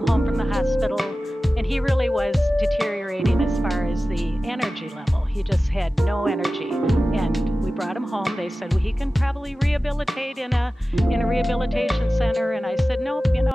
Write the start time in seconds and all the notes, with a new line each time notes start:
0.03 E3, closed hi-hat
0.08 D1 A#3 A#4, kick, shaker
0.12 C4
0.17 D4
0.35 shaker
0.53 C5, shaker
0.79 shaker
0.97 A4, cross-stick, closed hi-hat, shaker
1.25 shaker
1.44 F1, kick, closed hi-hat, shaker
1.71 A#4, shaker
1.88 C5, kick, closed hi-hat, shaker
2.17 E1, shaker
2.34 E1, kick, closed hi-hat, shaker
2.36 D5, shaker
2.64 shaker
2.80 cross-stick, closed hi-hat, shaker
3.08 shaker
3.19 F3
3.24 D1 A3, kick, cross-stick, shaker
3.28 A#3
3.33 C#4
3.39 D4
3.54 shaker
3.71 closed hi-hat, shaker
3.98 shaker
4.17 shaker
4.43 shaker
4.61 cross-stick, closed hi-hat, shaker
4.89 shaker
5.07 E1, kick, closed hi-hat, shaker
5.35 shaker
5.52 F1, kick, closed hi-hat, shaker
5.81 shaker
5.98 F4 A#4, kick, closed hi-hat, shaker
6.25 D4 G4, shaker
6.44 cross-stick, closed hi-hat, shaker
6.71 C4 F4, shaker
6.83 E3
6.88 D1 A3, kick, shaker
6.92 A#3
6.97 D4
7.18 shaker
7.35 closed hi-hat, shaker
7.62 shaker
7.80 shaker
8.07 shaker
8.25 cross-stick, closed hi-hat, shaker
8.52 shaker
8.70 E1, kick, closed hi-hat, shaker
8.98 shaker
9.16 kick, closed hi-hat, shaker
9.44 D1, shaker
9.61 D1, kick, closed hi-hat, shaker
9.91 shaker
10.07 cross-stick, closed hi-hat, shaker
10.35 shaker
10.52 kick, cross-stick, shaker
10.80 D#1, shaker
10.93 F3
10.98 D1 A3 F5, kick, closed hi-hat
11.02 C4
11.07 E3
11.44 closed hi-hat, shaker
11.72 D5
11.89 A1 C5, cross-stick, closed hi-hat
12.34 shaker
12.64 C5
12.79 kick, closed hi-hat
13.25 A1, kick, shaker